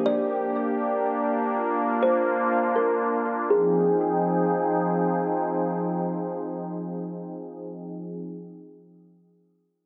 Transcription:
Already playing: A#3 D4 G4
0.06 D5
1.54 F4
2.03 C5
2.76 A#4
3.50 F3 C4 D#4 G#4 G5

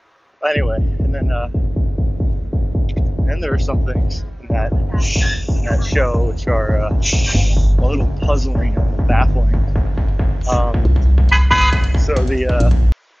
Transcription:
0.34 closed hi-hat
0.45 closed hi-hat
0.56 kick
0.78 kick
1.00 kick
1.11 closed hi-hat
1.22 kick, closed hi-hat
1.33 closed hi-hat
1.54 kick
1.65 closed hi-hat
1.76 kick
1.98 kick
2.09 closed hi-hat
2.20 kick
2.53 kick, closed hi-hat
2.75 kick
2.86 closed hi-hat
2.97 kick, closed hi-hat
3.08 closed hi-hat
3.19 kick
3.41 closed hi-hat
3.51 kick
3.73 kick
3.84 closed hi-hat
3.95 kick
4.06 closed hi-hat
4.28 closed hi-hat
4.50 kick
4.61 closed hi-hat
4.72 kick, closed hi-hat
4.79 closed hi-hat
4.83 closed hi-hat
4.86 closed hi-hat
4.94 kick
5.16 kick, closed hi-hat
5.27 closed hi-hat
5.30 closed hi-hat
5.34 closed hi-hat
5.49 kick
5.60 closed hi-hat
5.65 closed hi-hat
5.70 kick
5.92 kick, closed hi-hat
6.03 closed hi-hat
6.14 kick
6.36 closed hi-hat
6.47 kick, closed hi-hat
6.58 closed hi-hat
6.69 kick
6.91 kick
7.02 closed hi-hat
7.05 closed hi-hat
7.07 closed hi-hat
7.10 kick, closed hi-hat
7.18 closed hi-hat
7.21 closed hi-hat
7.35 G1, closed hi-hat
7.57 kick
7.79 kick, closed hi-hat
8.00 kick
8.11 closed hi-hat
8.22 kick, closed hi-hat
8.33 closed hi-hat
8.55 kick
8.66 closed hi-hat
8.77 kick, closed hi-hat
8.99 kick
9.10 G1, closed hi-hat
9.21 kick, closed hi-hat
9.54 kick, closed hi-hat
9.76 kick
9.87 closed hi-hat
9.97 kick, closed hi-hat
10.08 closed hi-hat
10.19 kick
10.41 closed hi-hat
10.52 kick, closed hi-hat
10.74 kick
10.85 C2, closed hi-hat
10.96 kick, closed hi-hat
11.18 kick
11.29 closed hi-hat
11.51 kick
11.62 closed hi-hat
11.73 kick, closed hi-hat
11.84 closed hi-hat
11.95 kick
12.16 kick, closed hi-hat
12.27 closed hi-hat
12.49 kick
12.60 A#1, closed hi-hat
12.71 kick, closed hi-hat

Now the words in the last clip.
anyway, and then uh, and there are some things in that in that show which are uh, a little puzzling, a little baffling. Um, so the uh,